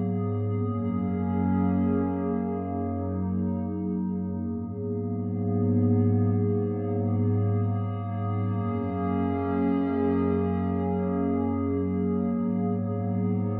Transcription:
ambient pad
Already playing: G#2 F#3 A#3 B3 G#4
0.47 F#2 F#3 A#3 C#4
2.44 D#4
4.40 G#2 F#3 A#3 B3 G#4
8.34 F#2 C#4
12.27 G#2 B3

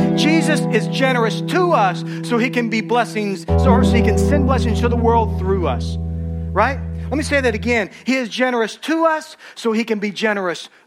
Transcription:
nylon-string guitar
Already playing: E3 G3 B3 E4
3.48 E2
3.66 G3
3.74 B3
3.83 E4
3.92 G4

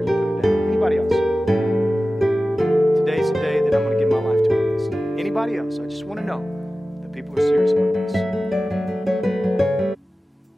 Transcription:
nylon-string guitar
Already playing: A#2 F3 D4
0.07 G4 A#4
0.43 E2 G3 D4 F4 A4
1.11 G4 A#4
1.47 A2 G3 C#4 E4 A4
2.21 E4 G4
2.58 D3 F3 A3 F4 A4
3.17 G4 A#4
3.35 A4 C5
3.72 A2 G3 A3 A4 C#5
4.11 F4 A4
4.50 E4 G4
4.92 D3 D4 F4
6.17 F3 A3
7.37 D3 A4
7.57 F#3 A3
7.76 F#3
7.94 F#3 A3
8.14 F#3 A3 E5
8.33 A3
8.52 F#3 D5
8.70 F#3 A3
8.88 A3
9.06 F#3 A3 C#5
9.23 F#3 A3 B4
9.44 F#3
9.59 C#3 C#5
9.79 G3 A3

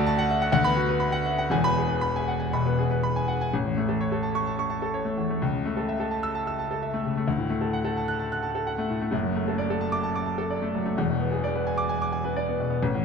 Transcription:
grand piano
Already playing: D2 A3 F#4 D5 A5
0.07 A5
0.18 F#5
0.31 E5
0.42 F#5
0.52 D2 F#5
0.64 B3 B5
0.76 F#4
0.89 B4
1.00 B5
1.12 F#5
1.26 E5
1.39 F#5
1.50 E1 E2 G#5
1.64 B3 B5
1.77 G#4
1.89 B4
2.01 B5
2.16 G#5
2.28 F#5
2.40 G#5
2.53 B2 B5
2.66 B3 B4
2.79 G#4
2.91 B4
3.03 B5
3.16 G#5
3.28 F#5
3.41 G#5
3.54 A1
3.65 E2
3.77 A3
3.89 A4
4.01 C#5
4.12 A4
4.23 A5
4.35 C#6
4.47 A5
4.59 C#6
4.70 A5
4.82 A4
4.94 C#5
5.05 A3
5.17 E2
5.30 A3
5.42 C#2
5.53 C#3
5.65 A3
5.77 A4
5.89 E5
6.00 A4
6.11 A5
6.23 E6
6.35 A5
6.47 E6
6.59 A5
6.71 A4
6.82 E5
6.94 A3
7.05 C#3
7.17 A3
7.28 D2
7.38 A2
7.50 A3
7.61 A4
7.73 F#5
7.85 A4
7.97 A5
8.08 F#6
8.19 A5
8.32 F#6
8.43 A5
8.55 A4
8.67 F#5
8.78 A3
8.90 A2
9.02 A3
9.11 F#1 F#2
9.24 F#3
9.35 A3
9.48 A4
9.58 D5
9.70 A4
9.81 A5
9.92 D6
10.03 A5
10.15 D6
10.26 A5
10.38 A4
10.50 D5
10.62 A3
10.75 F#3
10.86 A3
10.97 E1 E2
11.09 B2
11.20 B3
11.32 G#4
11.44 D5
11.55 B4
11.67 G#5
11.78 D6
11.89 G#5
12.02 D6
12.12 G#5
12.24 B4
12.36 D5
12.48 B3
12.60 B2
12.70 B3
12.83 A1
12.95 E2

